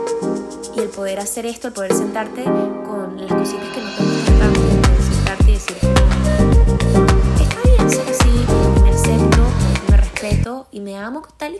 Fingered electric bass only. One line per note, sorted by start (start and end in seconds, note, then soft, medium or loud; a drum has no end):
4.28 muted fingered electric bass stroke soft
4.43 4.54 C2 loud
4.56 4.95 A#1 medium
4.99 5.10 C2 loud
5.12 5.24 G1 medium
5.83 6.35 C2 medium
6.39 6.62 G1 loud
6.67 6.78 C2 loud
6.81 7.19 A#1 medium
7.23 7.34 C2 loud
7.36 7.49 G1 medium
8.35 8.46 G1 medium
8.49 8.61 F1 loud
8.63 8.74 C2 loud
8.91 9.02 F1 loud
9.05 9.43 D#2 medium
9.48 9.58 F1 loud
9.61 9.73 C2 medium
10.31 10.44 F1 loud